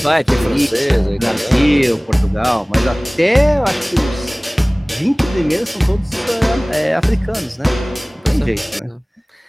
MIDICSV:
0, 0, Header, 1, 2, 480
1, 0, Start_track
1, 0, Tempo, 614125
1, 702, Time_signature, 4, 2, 24, 8
1, 6872, End_track
2, 0, Start_track
2, 0, Title_t, "Drums"
2, 219, Note_on_c, 9, 42, 60
2, 220, Note_on_c, 9, 36, 93
2, 227, Note_on_c, 9, 38, 88
2, 297, Note_off_c, 9, 42, 0
2, 299, Note_off_c, 9, 36, 0
2, 305, Note_off_c, 9, 38, 0
2, 463, Note_on_c, 9, 42, 68
2, 541, Note_off_c, 9, 42, 0
2, 584, Note_on_c, 9, 42, 63
2, 662, Note_off_c, 9, 42, 0
2, 703, Note_on_c, 9, 36, 110
2, 707, Note_on_c, 9, 42, 57
2, 782, Note_off_c, 9, 36, 0
2, 785, Note_off_c, 9, 42, 0
2, 946, Note_on_c, 9, 42, 66
2, 954, Note_on_c, 9, 38, 35
2, 1024, Note_off_c, 9, 42, 0
2, 1032, Note_off_c, 9, 38, 0
2, 1069, Note_on_c, 9, 42, 58
2, 1147, Note_off_c, 9, 42, 0
2, 1183, Note_on_c, 9, 36, 97
2, 1185, Note_on_c, 9, 42, 52
2, 1193, Note_on_c, 9, 38, 88
2, 1261, Note_off_c, 9, 36, 0
2, 1264, Note_off_c, 9, 42, 0
2, 1271, Note_off_c, 9, 38, 0
2, 1426, Note_on_c, 9, 42, 63
2, 1504, Note_off_c, 9, 42, 0
2, 1663, Note_on_c, 9, 36, 110
2, 1664, Note_on_c, 9, 42, 63
2, 1741, Note_off_c, 9, 36, 0
2, 1742, Note_off_c, 9, 42, 0
2, 1909, Note_on_c, 9, 42, 63
2, 1987, Note_off_c, 9, 42, 0
2, 2144, Note_on_c, 9, 36, 104
2, 2147, Note_on_c, 9, 42, 63
2, 2155, Note_on_c, 9, 38, 90
2, 2222, Note_off_c, 9, 36, 0
2, 2226, Note_off_c, 9, 42, 0
2, 2233, Note_off_c, 9, 38, 0
2, 2383, Note_on_c, 9, 42, 68
2, 2461, Note_off_c, 9, 42, 0
2, 2621, Note_on_c, 9, 36, 99
2, 2622, Note_on_c, 9, 42, 68
2, 2700, Note_off_c, 9, 36, 0
2, 2700, Note_off_c, 9, 42, 0
2, 2862, Note_on_c, 9, 42, 74
2, 2869, Note_on_c, 9, 38, 33
2, 2940, Note_off_c, 9, 42, 0
2, 2948, Note_off_c, 9, 38, 0
2, 2978, Note_on_c, 9, 42, 68
2, 3056, Note_off_c, 9, 42, 0
2, 3099, Note_on_c, 9, 42, 67
2, 3100, Note_on_c, 9, 36, 98
2, 3107, Note_on_c, 9, 38, 101
2, 3177, Note_off_c, 9, 42, 0
2, 3178, Note_off_c, 9, 36, 0
2, 3185, Note_off_c, 9, 38, 0
2, 3339, Note_on_c, 9, 42, 76
2, 3417, Note_off_c, 9, 42, 0
2, 3462, Note_on_c, 9, 42, 71
2, 3540, Note_off_c, 9, 42, 0
2, 3580, Note_on_c, 9, 36, 108
2, 3580, Note_on_c, 9, 42, 69
2, 3658, Note_off_c, 9, 36, 0
2, 3658, Note_off_c, 9, 42, 0
2, 3821, Note_on_c, 9, 42, 72
2, 3899, Note_off_c, 9, 42, 0
2, 4056, Note_on_c, 9, 42, 64
2, 4058, Note_on_c, 9, 36, 98
2, 4063, Note_on_c, 9, 38, 100
2, 4134, Note_off_c, 9, 42, 0
2, 4137, Note_off_c, 9, 36, 0
2, 4142, Note_off_c, 9, 38, 0
2, 4299, Note_on_c, 9, 42, 66
2, 4378, Note_off_c, 9, 42, 0
2, 4422, Note_on_c, 9, 42, 63
2, 4500, Note_off_c, 9, 42, 0
2, 4537, Note_on_c, 9, 42, 65
2, 4538, Note_on_c, 9, 36, 110
2, 4616, Note_off_c, 9, 36, 0
2, 4616, Note_off_c, 9, 42, 0
2, 4780, Note_on_c, 9, 42, 66
2, 4787, Note_on_c, 9, 38, 35
2, 4858, Note_off_c, 9, 42, 0
2, 4866, Note_off_c, 9, 38, 0
2, 4900, Note_on_c, 9, 42, 64
2, 4978, Note_off_c, 9, 42, 0
2, 5017, Note_on_c, 9, 36, 92
2, 5017, Note_on_c, 9, 42, 54
2, 5024, Note_on_c, 9, 38, 98
2, 5095, Note_off_c, 9, 36, 0
2, 5095, Note_off_c, 9, 42, 0
2, 5103, Note_off_c, 9, 38, 0
2, 5258, Note_on_c, 9, 42, 65
2, 5336, Note_off_c, 9, 42, 0
2, 5497, Note_on_c, 9, 36, 113
2, 5498, Note_on_c, 9, 42, 67
2, 5575, Note_off_c, 9, 36, 0
2, 5577, Note_off_c, 9, 42, 0
2, 5740, Note_on_c, 9, 42, 69
2, 5818, Note_off_c, 9, 42, 0
2, 5976, Note_on_c, 9, 42, 61
2, 5977, Note_on_c, 9, 36, 94
2, 5984, Note_on_c, 9, 38, 105
2, 6054, Note_off_c, 9, 42, 0
2, 6055, Note_off_c, 9, 36, 0
2, 6062, Note_off_c, 9, 38, 0
2, 6216, Note_on_c, 9, 42, 69
2, 6294, Note_off_c, 9, 42, 0
2, 6454, Note_on_c, 9, 42, 73
2, 6457, Note_on_c, 9, 36, 109
2, 6532, Note_off_c, 9, 42, 0
2, 6536, Note_off_c, 9, 36, 0
2, 6695, Note_on_c, 9, 42, 73
2, 6773, Note_off_c, 9, 42, 0
2, 6814, Note_on_c, 9, 42, 69
2, 6872, Note_off_c, 9, 42, 0
2, 6872, End_track
0, 0, End_of_file